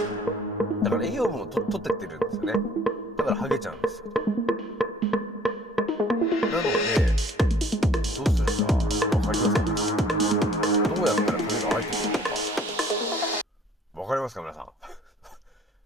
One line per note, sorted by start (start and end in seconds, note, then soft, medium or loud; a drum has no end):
0.00 0.10 G#2 medium
0.27 cross-stick medium
0.27 open hi-hat loud
0.60 0.64 G#3 medium
0.60 cross-stick medium
0.70 0.77 D#4 medium
0.70 open hi-hat loud
0.82 0.88 G#3 loud
0.92 0.98 A#3 medium
0.92 cross-stick medium
1.03 1.12 E4 medium
1.14 open hi-hat loud
1.25 cross-stick medium
1.57 1.66 G#3 medium
1.57 cross-stick medium
1.57 open hi-hat loud
1.68 1.72 G#3 medium
1.90 cross-stick medium
2.00 open hi-hat loud
2.22 cross-stick medium
2.33 2.36 G#3 medium
2.43 2.50 D#4 medium
2.43 open hi-hat loud
2.54 2.60 G#3 loud
2.54 cross-stick medium
2.65 2.71 A#3 medium
2.76 2.85 E4 medium
2.86 cross-stick medium
2.86 open hi-hat loud
3.19 cross-stick medium
3.29 3.39 G#3 medium
3.29 open hi-hat loud
3.41 3.44 G#3 medium
3.51 cross-stick medium
3.73 open hi-hat loud
3.84 cross-stick medium
4.05 4.09 G#3 medium
4.16 4.22 D#4 medium
4.16 cross-stick medium
4.16 open hi-hat loud
4.27 4.33 G#3 loud
4.37 4.44 A#3 medium
4.49 4.57 E4 medium
4.49 cross-stick medium
4.59 open hi-hat loud
4.81 cross-stick medium
5.02 5.12 G#3 medium
5.02 open hi-hat loud
5.13 5.17 G#3 medium
5.13 cross-stick medium
5.45 cross-stick medium
5.45 open hi-hat loud
5.78 5.82 G#3 medium
5.78 cross-stick medium
5.88 5.95 D#4 medium
5.88 open hi-hat loud
6.00 6.06 G#3 loud
6.10 6.16 A#3 medium
6.10 cross-stick medium
6.10 reverse cymbal medium
6.21 6.30 E4 medium
6.32 6.41 E4 medium
6.32 open hi-hat loud
6.43 6.46 G#3 medium
6.43 cross-stick medium
6.65 6.68 G#4 medium
6.75 6.84 G#3 medium
6.75 cross-stick medium
6.75 open hi-hat loud
6.96 13.01 G#2 medium
6.96 kick loud
6.96 closed hi-hat medium
6.96 riser medium
7.08 closed hi-hat medium
7.18 open hi-hat loud
7.29 closed hi-hat medium
7.39 kick loud
7.39 cross-stick medium
7.39 closed hi-hat medium
7.51 7.54 G#3 medium
7.51 closed hi-hat medium
7.61 7.68 D#4 medium
7.61 open hi-hat loud
7.72 7.78 G#3 loud
7.72 closed hi-hat medium
7.83 7.89 A#3 medium
7.83 kick loud
7.83 closed hi-hat medium
7.94 8.03 E4 medium
7.94 cross-stick medium
7.94 closed hi-hat medium
8.04 open hi-hat loud
8.15 closed hi-hat medium
8.26 kick loud
8.26 closed hi-hat medium
8.37 closed hi-hat medium
8.47 8.57 G#3 medium
8.47 cross-stick medium
8.47 open hi-hat loud
8.59 8.62 G#3 medium
8.59 closed hi-hat medium
8.69 kick loud
8.69 closed hi-hat medium
8.80 closed hi-hat medium
8.91 open hi-hat loud
9.02 cross-stick medium
9.02 closed hi-hat medium
9.12 kick loud
9.12 closed hi-hat medium
9.23 9.27 G#3 medium
9.23 closed hi-hat medium
9.34 9.40 D#4 medium
9.34 open hi-hat loud
9.45 9.51 G#3 loud
9.45 closed hi-hat medium
9.55 kick loud
9.55 cross-stick medium
9.55 closed hi-hat medium
9.67 9.75 E4 medium
9.67 closed hi-hat medium
9.77 open hi-hat loud
9.88 closed hi-hat medium
9.99 kick loud
9.99 closed hi-hat medium
10.10 cross-stick medium
10.10 closed hi-hat medium
10.20 10.30 G#3 medium
10.20 open hi-hat loud
10.31 10.35 G#3 medium
10.31 closed hi-hat medium
10.42 kick loud
10.42 closed hi-hat medium
10.53 closed hi-hat medium
10.63 cross-stick medium
10.63 open hi-hat loud
10.74 closed hi-hat medium
10.85 kick loud
10.85 closed hi-hat medium
10.96 11.00 G#3 medium
10.96 closed hi-hat medium
11.06 11.13 D#4 medium
11.06 open hi-hat loud
11.18 11.24 G#3 loud
11.18 cross-stick medium
11.18 closed hi-hat medium
11.28 11.34 A#3 medium
11.28 kick loud
11.28 closed hi-hat medium
11.39 11.48 E4 medium
11.39 closed hi-hat medium
11.50 open hi-hat loud
11.61 closed hi-hat medium
11.71 kick loud
11.71 cross-stick medium
11.71 closed hi-hat medium
11.82 closed hi-hat medium
11.93 12.02 G#3 medium
11.93 open hi-hat loud
12.04 12.07 G#3 medium
12.04 closed hi-hat medium
12.14 kick loud
12.14 closed hi-hat medium
12.25 cross-stick medium
12.25 closed hi-hat medium
12.36 open hi-hat loud
12.47 closed hi-hat medium
12.57 kick loud
12.57 closed hi-hat medium
12.69 12.72 G#3 medium
12.69 closed hi-hat medium
12.79 12.85 D#4 medium
12.79 cross-stick medium
12.79 open hi-hat loud
12.90 12.96 G#3 loud
12.90 closed hi-hat medium
13.01 13.07 A#3 medium
13.01 reverse cymbal medium
13.12 13.21 E4 medium
13.22 13.32 E4 medium
13.34 13.37 G#3 medium